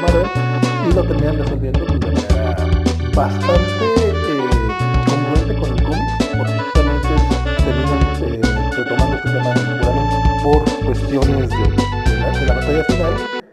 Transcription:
Already playing: C#4 D4 A4 B4
0.08 A1, kick, closed hi-hat
0.24 F#4
0.35 B2 C#4 D4 A4, closed hi-hat
0.62 C#4 D4 F#4 A4, snare, closed hi-hat
0.91 A1, kick, closed hi-hat
1.19 high tom
1.47 mid tom
1.74 C#4 D4 A4, kick
1.88 D#2, mid tom
2.01 C#4 D4 A4, floor tom
2.17 snare
2.29 E2 D4 F#4 G4, kick, closed hi-hat
2.57 E2 D4 F#4 G4, closed hi-hat
2.72 kick
2.86 snare, closed hi-hat
2.99 D4 F#4 G4
3.13 G2, kick, closed hi-hat
3.40 D5, closed hi-hat
3.55 kick
3.68 closed hi-hat
3.87 C5
3.96 E2 E5, snare, closed hi-hat
4.10 D4 F#4 G4 D5
4.24 closed hi-hat
4.39 D4 F#4 G4 B4
4.51 B1, kick, closed hi-hat
4.69 F#4
4.79 B2 C#4 D4 A4, closed hi-hat
4.94 kick
5.07 C#4 D4 F#4 A4, snare, closed hi-hat
5.35 A1, kick, snare, closed hi-hat
5.63 closed hi-hat
5.78 kick
5.92 A5, closed hi-hat
6.07 snare
6.20 C#4 D4 A4 E5, snare, closed hi-hat
6.34 A2 F#5
6.46 C#4 D4 A4 E5, closed hi-hat
6.61 B4
6.75 B1 C#4 D4 A4 D5, kick, closed hi-hat
6.89 B4
7.03 B1 C#4 D4 F#4 A4, closed hi-hat
7.18 A4, kick, snare
7.30 F#4, snare, closed hi-hat
7.45 C#4 D4 A4
7.58 D2 E4, kick, closed hi-hat
7.71 D4
7.85 F#4, closed hi-hat
8.01 kick
8.14 closed hi-hat
8.42 B1 F#5, snare, closed hi-hat
8.57 C#4 D4 A4 A5
8.71 F#5, closed hi-hat
8.85 C#4 D4 A4 F#5
8.99 A1 A5, kick, closed hi-hat
9.14 F#5
9.25 B2 C#4 D4 A4 F#5, closed hi-hat
9.40 A5, snare
9.53 C#4 D4 A4 F#5, snare, closed hi-hat
9.83 A1 A5, kick, closed hi-hat
10.11 closed hi-hat
10.25 kick
10.38 closed hi-hat
10.53 kick
10.66 C#4 D4 A4, snare, closed hi-hat
10.81 G#1
10.94 C#4 D4 A4, open hi-hat
11.21 G1 B3 F#4 A4, kick, closed hi-hat
11.50 G1 B3 F#4 A4 B5, closed hi-hat
11.65 kick
11.78 B5, snare, closed hi-hat
11.92 B3 F#4 A4 A5
12.06 B1 G5, kick, snare, closed hi-hat
12.22 A5
12.34 G5, closed hi-hat
12.48 F#5, kick
12.61 E5, closed hi-hat
12.77 F#5
12.89 G1 E5, snare, closed hi-hat
13.04 B3 F#4 A4 D5
13.18 B4, closed hi-hat
13.32 B3 F#4 A4

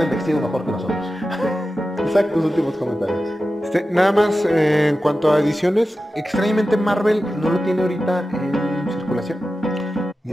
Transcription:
0.12 F#3 C#4 A#4
0.33 F#3 C#4 A#4
0.67 F#3 C#4 A#4 A#5
0.89 F#3 C#4 A#4 F#5
1.22 F#3 C#4 C#5 G#5
1.43 F#3 C#4 A#4 F#5
1.77 F#3 C#4 A#4 C#5
1.97 G#3 E4 B4
2.30 G#3 E4 B4
2.51 G#3 E4 B4
2.85 G#3 E4 B4
3.07 G#3 E4 B4
3.40 G#3 E4 B4
3.61 G#3 E4 C#5
3.94 G#3 E4 B4
4.16 G#3 E4 G#4
4.48 G#3 E4 F#4
4.70 G#3 E4 B4
5.04 G#3 E4 B4
5.26 G#3 E4 B4
5.97 E5 G#5
6.13 D#5 F#5
6.25 C#5 E5
6.34 F#3 C#4 B4
6.67 F#3 C#4 B4
6.89 F#3 C#4 B4
7.22 F#3 C#4 B4
7.44 F#3 C#4 B4
7.77 F#3 C#4 B4
7.99 F#3 C#4 B4
8.32 F#3 C#4 B4
8.53 F#3 C#4 B4
8.86 F#3 C#4 B4
9.08 F#3 C#4 B4
9.41 F#3 C#4 B4
9.63 F#3 C#4 B4
9.96 F#3 C#4 B4

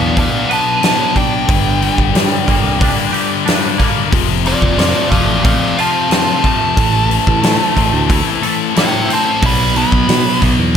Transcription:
Already playing: B2 F#3 B3 D4 D5 F5
0.00 E2
0.14 B2 F#3 B3, kick, open hi-hat
0.19 D5 F5
0.47 B2 F#3 B3 B4, open hi-hat
0.52 F#5 A5
0.82 B2 F#3 B3 F#5 A5, snare, open hi-hat
1.14 B2 F#3 B3 D4 G5, kick, open hi-hat
1.47 G1 G2 D3 G3, kick, open hi-hat
1.81 G2 D3 G3, open hi-hat
1.98 G1, kick
2.14 G2 D3 G3, snare, open hi-hat
2.46 G1 G2 D3 G3 A#3, kick, open hi-hat
2.63 C2
2.80 G2 D3 G3 D4, kick, open hi-hat
3.12 G2 D3 G3 G4, open hi-hat
3.45 G2 D3 G3 D4, snare, open hi-hat
3.78 G2 D3 G3 A#3, kick, open hi-hat
4.10 F1 F2 C3 F3, kick, open hi-hat
4.44 F2 C3 F3 F4 D5, open hi-hat
4.62 F1, kick
4.77 F2 C3 F3 F4 D5, snare, open hi-hat
5.09 F1 F2 C3 F3 A3 D5 F5, kick, open hi-hat
5.27 A1
5.43 F2 C3 F3 C4 D5 F5, kick, open hi-hat
5.78 F2 C3 F3 F4 F5 A5, open hi-hat
6.08 F2 C3 F3 C4, open hi-hat
6.12 F5 A5, snare
6.42 F2 C3 F3 A3, kick, open hi-hat
6.47 A5
6.77 A1 A2 E3 A3, kick, open hi-hat
7.09 A2 E3 A3, open hi-hat
7.27 A1, kick
7.41 A2 E3 A3, snare, open hi-hat
7.75 A1 A2 E3 A3 C4, kick, open hi-hat
7.93 D2
8.08 A2 E3 A3 E4, kick, open hi-hat
8.42 A2 E3 A3 A4, open hi-hat
8.75 A2 E3 A3 E4 E5, snare, open hi-hat
8.80 G5
9.08 A2 E3 A3 C4, open hi-hat
9.13 C5 A5
9.42 B1 B2 F#3 B3 D5 B5, kick, open hi-hat
9.76 B2 F#3 B3 B5, open hi-hat
9.92 B1, kick
10.09 B2 F#3 B3, snare, open hi-hat
10.41 B1 B2 F#3 B3, kick, open hi-hat
10.59 E2

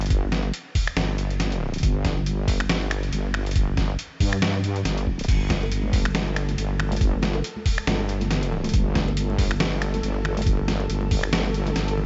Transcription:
Already playing: G1
0.01 closed hi-hat
0.06 closed hi-hat
0.10 kick, closed hi-hat
0.32 snare, closed hi-hat
0.54 closed hi-hat
0.75 kick, open hi-hat
0.87 finger snap
0.97 G1, snare, closed hi-hat
1.18 closed hi-hat
1.30 closed hi-hat
1.40 snare, closed hi-hat
1.52 closed hi-hat
1.74 closed hi-hat
1.78 closed hi-hat
1.83 G1, kick, closed hi-hat
2.05 kick, snare, closed hi-hat
2.26 closed hi-hat
2.48 kick, open hi-hat
2.60 finger snap
2.69 snare, closed hi-hat
2.91 finger snap, closed hi-hat
3.03 closed hi-hat
3.12 G1, closed hi-hat
3.34 finger snap
3.46 closed hi-hat
3.51 closed hi-hat
3.56 kick, closed hi-hat
3.77 kick, snare, closed hi-hat
3.99 closed hi-hat
4.20 G2, kick, open hi-hat
4.33 finger snap
4.42 snare, closed hi-hat
4.64 closed hi-hat
4.76 closed hi-hat
4.85 G1, snare, closed hi-hat
4.98 closed hi-hat
5.07 kick
5.19 closed hi-hat
5.24 closed hi-hat
5.28 G1 A4, kick, closed hi-hat, crash
5.50 kick, snare, closed hi-hat, high conga
5.63 high bongo
5.72 closed hi-hat
5.83 high conga
5.93 kick, open hi-hat
6.05 finger snap
6.15 snare, closed hi-hat, high bongo, high conga
6.36 finger snap, closed hi-hat
6.49 closed hi-hat, high conga
6.58 G1, closed hi-hat
6.79 finger snap, low conga
6.92 closed hi-hat, high conga
6.96 closed hi-hat
7.01 kick, closed hi-hat
7.22 snare, closed hi-hat, high conga
7.35 high bongo
7.44 closed hi-hat
7.57 high conga
7.66 kick, open hi-hat
7.78 finger snap
7.87 G1, snare, closed hi-hat, high conga
8.00 high bongo
8.09 closed hi-hat
8.21 closed hi-hat, high conga
8.31 snare, closed hi-hat
8.43 closed hi-hat
8.52 low conga
8.64 closed hi-hat, high conga
8.69 closed hi-hat
8.74 G1, kick, closed hi-hat
8.95 kick, snare, closed hi-hat, high conga
9.08 high bongo
9.17 closed hi-hat
9.30 high conga
9.38 kick, open hi-hat
9.51 finger snap
9.60 snare, closed hi-hat, high bongo, high conga
9.82 finger snap, closed hi-hat
9.94 closed hi-hat, high conga
10.03 G1, closed hi-hat
10.25 finger snap, low conga
10.37 closed hi-hat, high conga
10.42 closed hi-hat
10.46 kick, closed hi-hat
10.68 snare, closed hi-hat, high conga
10.80 high bongo
10.90 G1, closed hi-hat
11.02 high conga
11.11 kick, open hi-hat
11.23 finger snap
11.32 snare, closed hi-hat, high conga
11.45 high bongo
11.54 closed hi-hat
11.67 closed hi-hat, high conga
11.76 G1, snare, closed hi-hat
11.88 closed hi-hat
11.98 low conga

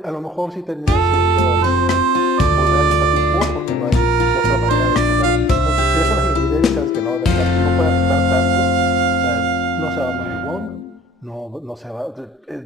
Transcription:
0.87 F1 F3 F4 A4, kick, closed hi-hat
1.14 F4
1.38 A3, closed hi-hat
1.63 C4 C5
1.88 A3 C5, cross-stick, closed hi-hat
2.15 F4
2.39 D2 D3 A4 D5, kick, closed hi-hat
2.67 F4
2.91 A3, closed hi-hat
3.16 D4
3.41 D3, cross-stick, closed hi-hat
3.68 C3
3.92 A#1 A#2 F4 A#4, kick, closed hi-hat
4.20 F4
4.44 A1 A#3, closed hi-hat
4.69 D4 C5
4.96 A#1 A#3 D5, cross-stick, closed hi-hat
5.23 F4 F5
5.49 C2 C3 C5 E5, kick, closed hi-hat
5.78 G4
6.05 G3, closed hi-hat
6.35 E4
6.64 G3, snare, closed hi-hat
6.94 G4
7.25 F1 F3 F5, kick, crash
7.30 A3
7.36 C4
7.40 F4
7.46 A4

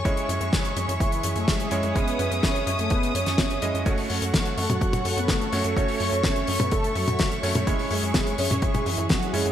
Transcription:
Already playing: C#5 C#6
0.05 F#1 G#3 C#4 E4 G#4 C#5 E5, kick, closed hi-hat
0.17 closed hi-hat
0.29 F#2, closed hi-hat
0.41 F#2, closed hi-hat
0.53 F#1, kick, snare, closed hi-hat
0.65 closed hi-hat
0.76 F#2 G#3 G#4, closed hi-hat
0.88 F#2 E3 E4, closed hi-hat
1.00 F#1 E3 E4, kick, closed hi-hat
1.12 closed hi-hat
1.23 F#2, closed hi-hat
1.36 F#2 A3 A4, closed hi-hat
1.48 F#1 G#3 G#4, kick, snare, closed hi-hat
1.60 closed hi-hat
1.71 F#2 G#3 C#4 E4 C#5, closed hi-hat
1.83 F#2 G#3 G#4, closed hi-hat
1.95 F#1 G#3 B3 C#4 E4 B4 C#5 D#6, kick, closed hi-hat
2.08 closed hi-hat
2.19 F#2, closed hi-hat
2.31 F#2, closed hi-hat
2.43 F#1 C#4 C#5, kick, snare, closed hi-hat
2.55 closed hi-hat
2.67 F#2, closed hi-hat
2.79 F#2 A3 A4, closed hi-hat
2.90 F#1 B3 B4, kick, closed hi-hat
3.03 closed hi-hat
3.15 F#2 C#4 C#5, closed hi-hat
3.26 F#2, snare, closed hi-hat
3.38 F#1, kick, snare, closed hi-hat
3.50 closed hi-hat
3.62 F#2 G#3 C#4 E4 D#5, closed hi-hat
3.74 F#2, closed hi-hat
3.86 F#1 A3 C#4 F#4 A4 C#5 F#5 C#6, kick, closed hi-hat
3.98 open hi-hat
4.10 F#2, open hi-hat
4.22 F#2, closed hi-hat
4.34 F#1, kick, snare, closed hi-hat
4.45 closed hi-hat
4.57 F#2 A3 A4, open hi-hat
4.69 F#2 F#3 F#4, closed hi-hat, high tom
4.81 F#1 F#3 F#4, kick, closed hi-hat
4.93 closed hi-hat, high tom
5.05 F#2, open hi-hat
5.17 F#2 B3 B4, closed hi-hat
5.28 F#1 A3 A4, kick, snare, closed hi-hat
5.41 closed hi-hat
5.53 F#2 A3 C#4 F#4 C#5, open hi-hat
5.64 F#2 A3 A4, closed hi-hat
5.76 F#1 A3 C#4 F#4 C#5 E5, kick, closed hi-hat
5.88 open hi-hat
6.00 F#2, open hi-hat
6.12 F#2, closed hi-hat
6.24 F#1 C#4 C#5, kick, snare, closed hi-hat
6.36 closed hi-hat
6.47 F#2, open hi-hat
6.60 F#2 B3 B4, closed hi-hat, high tom
6.71 F#1 A3 A4, kick, closed hi-hat
6.84 closed hi-hat
6.95 F#2 F#3 F#4, open hi-hat
7.08 F#2, closed hi-hat, high tom
7.19 F#1, kick, snare, closed hi-hat
7.32 closed hi-hat
7.43 F#2 A3 C#4 F#4 C#5, open hi-hat
7.55 F#2, closed hi-hat, high tom
7.67 F#1 G#3 C#4 E4 G#4 C#5, kick, closed hi-hat
7.79 open hi-hat
7.91 F#2 G#3 G#4, open hi-hat
8.03 F#2, closed hi-hat
8.14 F#1, kick, snare, closed hi-hat
8.27 closed hi-hat
8.38 F#2 C#4 C#5, open hi-hat
8.50 F#2, closed hi-hat, high tom
8.62 F#1 G#3 G#4, kick, closed hi-hat
8.74 closed hi-hat, high tom
8.86 F#2 E3 E4, open hi-hat
8.97 F#2, closed hi-hat
9.09 F#1 F#3 F#4, kick, snare, closed hi-hat
9.23 closed hi-hat
9.33 F#2 G#3 C#4 E4 G#4 C#5, open hi-hat
9.45 F#2, closed hi-hat

